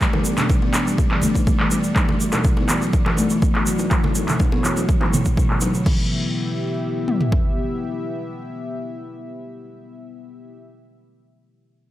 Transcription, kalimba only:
0.00 0.12 E3 medium
0.38 0.44 B2 medium
0.62 0.68 B3 medium
0.74 0.85 E3 medium
0.87 0.97 G3 medium
1.11 1.21 E3 loud
1.23 1.29 A3 medium
1.35 1.46 E3 loud
1.60 1.71 E3 medium
1.72 1.83 G3 medium
1.96 2.08 E3 medium
2.33 2.39 B2 medium
2.58 2.64 B3 medium
2.70 2.81 E3 medium
2.82 2.92 F#3 medium
3.06 3.17 E3 loud
3.18 3.25 A3 medium
3.31 3.41 E3 loud
3.55 3.66 E3 medium
3.67 3.79 F#3 medium
3.91 4.03 E3 medium
4.29 4.35 B2 medium
4.53 4.59 B3 medium
4.65 4.76 E3 medium
4.77 4.87 F#3 medium
5.02 5.12 E3 loud
5.14 5.20 B2 medium
5.62 5.69 F#3 medium
5.75 5.85 D3 medium
5.86 6.09 E3 medium

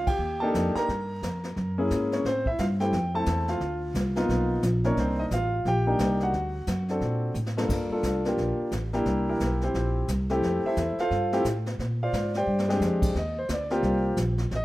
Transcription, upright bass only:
0.00 0.18 D2 medium
0.19 0.52 D#2 medium
0.54 0.74 F2 medium
0.75 muted upright bass stroke soft
0.88 1.22 G2 medium
1.22 1.55 F2 medium
1.56 1.90 F#2 medium
1.91 2.24 G#2 medium
2.25 2.58 A2 medium
2.59 2.92 G2 medium
2.92 3.26 F2 medium
3.27 3.60 E2 medium
3.60 3.94 D2 medium
3.94 4.28 C2 medium
4.29 4.62 B1 medium
4.63 4.96 A#1 medium
4.97 5.30 C2 medium
5.31 5.64 A1 medium
5.65 5.98 A#1 medium
5.99 6.32 C2 medium
6.33 6.66 D2 medium
6.67 7.00 F#2 medium
7.01 7.34 A#2 medium
7.34 7.68 A2 medium
7.69 7.89 G2 medium
7.90 muted upright bass stroke soft
8.03 8.37 C2 medium
8.37 8.57 A#1 medium
8.58 muted upright bass stroke soft
8.72 9.05 A1 medium
9.05 9.39 C2 medium
9.40 9.73 B1 medium
9.74 10.07 A#1 medium
10.08 10.41 C2 medium
10.42 10.62 F2 medium
10.64 muted upright bass stroke soft
10.77 10.96 E2 medium
10.98 muted upright bass stroke soft
11.11 11.44 G2 medium
11.45 11.78 A2 medium
11.79 12.12 A#2 medium
12.13 12.46 G#2 medium
12.46 12.79 G2 medium
12.80 13.14 F2 medium
13.15 13.48 D#2 medium
13.49 13.82 D2 medium
13.83 14.16 C2 medium
14.17 14.50 A#1 medium
14.51 14.65 A1 medium

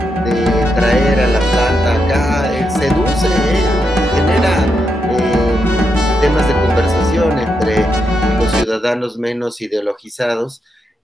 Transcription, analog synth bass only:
0.00 0.41 D2 medium
0.46 0.89 A1 medium
0.92 1.63 A1 loud
1.68 2.11 E2 loud
2.14 2.85 D2 medium
2.90 3.33 A1 loud
3.36 4.07 A1 medium
4.12 4.54 E2 loud
4.58 5.28 D2 medium
5.33 5.76 A1 medium
5.79 6.50 A1 loud
6.55 6.98 E2 loud
7.00 7.71 D2 loud
7.77 8.19 A1 loud
8.22 8.51 A1 medium
8.53 8.63 A1 loud

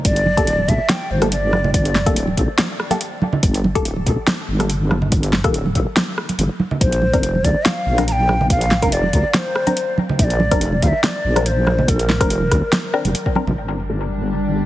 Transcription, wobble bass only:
0.05 0.36 G1 medium
0.37 0.67 D1 medium
0.68 0.79 A#1 medium
1.11 1.73 G1 medium
1.74 2.05 G1 loud
2.06 2.36 D1 loud
2.37 2.48 A#1 medium
3.43 3.74 G1 medium
3.75 4.05 D1 medium
4.06 4.17 A#1 medium
4.48 5.11 G1 medium
5.12 5.43 G1 medium
5.44 5.74 D1 medium
5.75 5.86 A#1 medium
6.38 6.49 G1 loud
6.81 7.12 A#1 medium
7.13 7.43 F1 medium
7.44 7.55 D2 medium
7.86 8.49 A#1 medium
8.50 8.81 A#1 loud
8.82 9.12 F1 medium
9.13 9.24 D2 medium
10.19 10.50 A#1 loud
10.51 10.81 F1 medium
10.83 10.93 D2 medium
11.24 11.87 A#1 medium
11.88 12.19 A#1 loud
12.20 12.50 F1 medium
12.51 12.62 D2 medium
13.05 13.14 F1 medium
13.47 13.56 A#1 medium
13.57 14.66 G1 medium

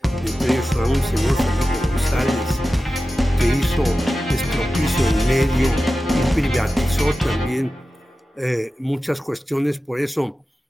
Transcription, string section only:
0.05 7.17 F3 medium
0.05 7.17 C4 medium
0.05 7.17 D#4 medium
0.05 3.59 G4 medium
0.05 7.17 G#4 medium
3.63 7.18 F4 medium
7.21 7.42 F3 medium
7.21 7.42 C4 medium
7.21 7.42 D#4 medium
7.21 7.42 G4 medium
7.21 7.42 G#4 medium

